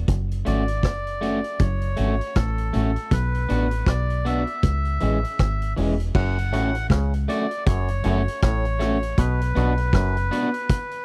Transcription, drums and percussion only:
0.08 kick, closed hi-hat
0.31 closed hi-hat
0.46 closed hi-hat
0.68 closed hi-hat
0.83 kick, cross-stick, closed hi-hat
1.07 closed hi-hat
1.23 closed hi-hat
1.44 closed hi-hat
1.59 kick, closed hi-hat
1.82 closed hi-hat
1.97 closed hi-hat
2.21 closed hi-hat
2.35 kick, cross-stick, closed hi-hat
2.58 closed hi-hat
2.74 closed hi-hat
2.96 closed hi-hat
3.11 kick, closed hi-hat
3.35 closed hi-hat
3.49 closed hi-hat
3.71 closed hi-hat
3.86 kick, cross-stick, closed hi-hat
4.10 closed hi-hat
4.26 closed hi-hat
4.47 closed hi-hat
4.63 kick, closed hi-hat
4.85 closed hi-hat
5.00 closed hi-hat
5.25 closed hi-hat
5.39 kick, cross-stick, closed hi-hat
5.62 closed hi-hat
5.77 open hi-hat
6.00 closed hi-hat
6.15 kick, crash
6.38 closed hi-hat
6.53 closed hi-hat
6.75 closed hi-hat
6.90 kick, cross-stick, closed hi-hat
7.14 closed hi-hat
7.30 closed hi-hat
7.51 closed hi-hat
7.66 kick, closed hi-hat
7.88 closed hi-hat
8.04 closed hi-hat
8.28 closed hi-hat
8.42 kick, cross-stick, closed hi-hat
8.65 closed hi-hat
8.80 cross-stick, closed hi-hat
9.03 closed hi-hat
9.18 kick, closed hi-hat
9.41 closed hi-hat
9.56 closed hi-hat
9.78 closed hi-hat
9.93 kick, cross-stick, closed hi-hat
10.17 closed hi-hat
10.33 closed hi-hat
10.54 closed hi-hat
10.69 kick, closed hi-hat
10.91 closed hi-hat

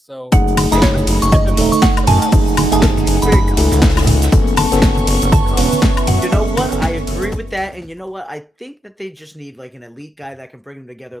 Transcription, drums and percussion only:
0.32 kick, closed hi-hat, cabasa
0.48 closed hi-hat, cabasa
0.57 closed hi-hat, open hi-hat, ride, high conga, high woodblock
0.72 snare, closed hi-hat, cabasa
0.82 kick, snare, closed hi-hat, cabasa
0.97 high conga, cabasa
1.07 closed hi-hat, open hi-hat, ride
1.22 closed hi-hat, cabasa
1.32 kick, closed hi-hat, high conga, cabasa
1.48 cabasa
1.57 closed hi-hat, open hi-hat, ride
1.72 high conga, cabasa
1.82 kick, snare, closed hi-hat, cabasa
1.97 closed hi-hat, cabasa, high woodblock
2.07 closed hi-hat, open hi-hat, ride, high conga, low conga
2.22 closed hi-hat, cabasa
2.32 kick, closed hi-hat, open hi-hat, cabasa
2.48 cabasa
2.57 closed hi-hat, open hi-hat, ride, high conga, high woodblock
2.72 closed hi-hat, cabasa
2.82 kick, snare, closed hi-hat, cabasa
2.97 closed hi-hat, high conga, cabasa
3.07 closed hi-hat, open hi-hat, ride
3.22 closed hi-hat, cabasa
3.32 kick, closed hi-hat, high conga, cabasa
3.47 cabasa
3.57 closed hi-hat, open hi-hat, ride
3.71 snare, closed hi-hat, high conga, cabasa
3.82 kick, snare, closed hi-hat, cabasa
3.89 snare, closed hi-hat
3.97 snare, closed hi-hat, cabasa, high woodblock
4.02 snare, closed hi-hat
4.07 closed hi-hat, open hi-hat, ride, high conga, low conga
4.22 snare, closed hi-hat, cabasa
4.32 kick, closed hi-hat, cabasa
4.47 closed hi-hat, cabasa
4.56 closed hi-hat, open hi-hat, ride, high conga, high woodblock
4.72 snare, closed hi-hat, cabasa
4.82 kick, snare, closed hi-hat, cabasa
4.97 high conga, cabasa
5.07 closed hi-hat, open hi-hat, ride
5.22 closed hi-hat, cabasa
5.32 kick, closed hi-hat, high conga, cabasa
5.48 cabasa
5.57 closed hi-hat, open hi-hat, ride
5.72 high conga, cabasa
5.82 kick, snare, closed hi-hat, cabasa
5.97 closed hi-hat, cabasa, high woodblock
6.07 closed hi-hat, open hi-hat, ride, high conga, low conga
6.22 closed hi-hat, cabasa
6.32 kick, closed hi-hat, open hi-hat, cabasa
6.48 cabasa
6.57 closed hi-hat, open hi-hat, ride, high conga, high woodblock
6.72 closed hi-hat, cabasa
6.82 kick, snare, closed hi-hat, cabasa
6.97 closed hi-hat, high conga, cabasa
7.07 closed hi-hat, open hi-hat, ride
7.22 closed hi-hat, cabasa
7.32 kick, closed hi-hat, high conga, cabasa
7.48 cabasa
7.57 closed hi-hat, open hi-hat, ride
7.72 snare, closed hi-hat, high conga, cabasa
7.82 kick, snare, closed hi-hat, cabasa
7.97 closed hi-hat, cabasa, high woodblock
8.07 closed hi-hat, open hi-hat, ride, high conga, low conga
8.22 snare, closed hi-hat, cabasa

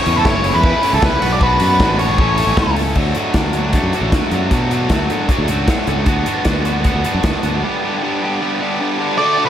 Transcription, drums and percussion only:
0.06 open hi-hat
0.25 kick, snare
0.44 open hi-hat
0.64 kick
0.83 open hi-hat
1.02 kick, snare
1.22 open hi-hat
1.41 kick
1.60 open hi-hat
1.80 kick, snare
1.99 open hi-hat
2.18 kick
2.38 open hi-hat
2.57 kick, snare
2.76 open hi-hat
2.95 kick, crash
3.15 closed hi-hat
3.34 kick, snare, closed hi-hat
3.53 closed hi-hat
3.73 kick, closed hi-hat
3.93 closed hi-hat
4.12 kick, snare, closed hi-hat
4.31 closed hi-hat
4.51 kick, closed hi-hat
4.71 closed hi-hat
4.90 kick, snare, closed hi-hat
5.10 closed hi-hat
5.29 kick, closed hi-hat
5.48 closed hi-hat
5.68 kick, snare, closed hi-hat
5.87 closed hi-hat
6.06 kick, closed hi-hat
6.26 closed hi-hat
6.45 kick, snare, closed hi-hat
6.65 closed hi-hat
6.84 kick, closed hi-hat
7.04 closed hi-hat
7.23 kick, snare, closed hi-hat
7.43 closed hi-hat

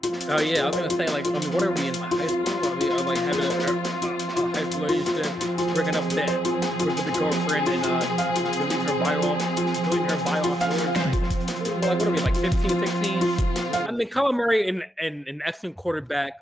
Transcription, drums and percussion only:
0.03 closed hi-hat
0.13 snare
0.20 closed hi-hat
0.29 closed hi-hat
0.37 snare, closed hi-hat
0.46 closed hi-hat
0.55 snare, closed hi-hat
0.73 closed hi-hat
0.90 closed hi-hat
1.07 snare, closed hi-hat
1.25 closed hi-hat
1.33 snare
1.42 closed hi-hat
1.50 snare
1.59 closed hi-hat
1.76 snare, closed hi-hat
1.86 closed hi-hat
1.94 closed hi-hat
2.11 closed hi-hat, open hi-hat
2.28 closed hi-hat
2.46 snare, closed hi-hat
2.63 snare, closed hi-hat
2.81 closed hi-hat
2.89 snare
2.98 closed hi-hat
3.07 closed hi-hat
3.15 snare, closed hi-hat
3.24 closed hi-hat
3.32 snare, closed hi-hat
3.41 snare, closed hi-hat
3.50 snare, closed hi-hat
3.59 snare, closed hi-hat
3.68 closed hi-hat
3.84 snare, closed hi-hat
4.02 closed hi-hat
4.19 closed hi-hat
4.28 snare
4.36 closed hi-hat
4.54 snare, closed hi-hat
4.64 closed hi-hat
4.72 closed hi-hat
4.89 closed hi-hat, open hi-hat
5.06 snare, closed hi-hat
5.15 closed hi-hat
5.23 snare, closed hi-hat
5.41 snare, closed hi-hat
5.58 closed hi-hat
5.67 snare
5.76 closed hi-hat
5.84 closed hi-hat
5.92 snare, closed hi-hat
6.01 closed hi-hat
6.10 snare, closed hi-hat
6.28 closed hi-hat
6.45 closed hi-hat
6.62 snare, closed hi-hat
6.79 closed hi-hat
6.88 snare
6.97 closed hi-hat
7.05 snare
7.14 closed hi-hat
7.32 snare, closed hi-hat
7.41 closed hi-hat
7.49 closed hi-hat
7.66 closed hi-hat, open hi-hat
7.83 closed hi-hat
8.01 snare, closed hi-hat
8.18 snare, closed hi-hat
8.36 closed hi-hat
8.44 snare
8.53 closed hi-hat
8.61 closed hi-hat
8.70 snare, closed hi-hat
8.80 closed hi-hat
8.88 closed hi-hat
9.05 closed hi-hat
9.22 closed hi-hat
9.40 snare, closed hi-hat
9.56 closed hi-hat
9.66 snare
9.74 closed hi-hat
9.83 snare
9.92 closed hi-hat
10.08 snare, closed hi-hat
10.18 closed hi-hat
10.26 snare, closed hi-hat
10.35 closed hi-hat
10.43 closed hi-hat, open hi-hat
10.60 snare, closed hi-hat
10.70 snare, closed hi-hat
10.74 snare, closed hi-hat
10.78 snare, closed hi-hat
10.96 snare, closed hi-hat
11.05 mid tom
11.13 kick, closed hi-hat
11.23 snare
11.30 kick, closed hi-hat
11.40 closed hi-hat
11.47 snare, closed hi-hat
11.56 closed hi-hat
11.65 snare, closed hi-hat
11.82 closed hi-hat
12.00 closed hi-hat
12.17 snare, closed hi-hat
12.26 kick
12.35 closed hi-hat
12.43 snare
12.52 kick, closed hi-hat
12.60 snare
12.69 closed hi-hat
12.86 snare, closed hi-hat
12.95 closed hi-hat
13.04 closed hi-hat
13.21 closed hi-hat, open hi-hat
13.38 kick, closed hi-hat
13.56 snare, closed hi-hat
13.73 snare, closed hi-hat

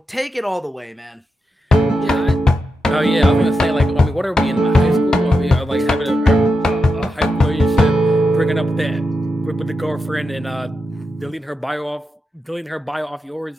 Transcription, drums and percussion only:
1.71 cajon bass
2.09 cajon slap
2.28 cajon bass
2.47 cajon bass
2.85 cajon slap
3.23 cajon bass, cajon slap
3.60 cajon slap
3.80 cajon bass
3.99 cajon bass
4.37 cajon slap
4.75 cajon bass
5.13 cajon slap
5.32 cajon bass
5.51 cajon bass
5.89 cajon slap
6.27 cajon bass, cajon slap
6.65 cajon slap
6.84 cajon bass
7.03 cajon slap
7.22 cajon slap
7.40 cajon bass
7.60 cajon bass
7.78 cajon bass

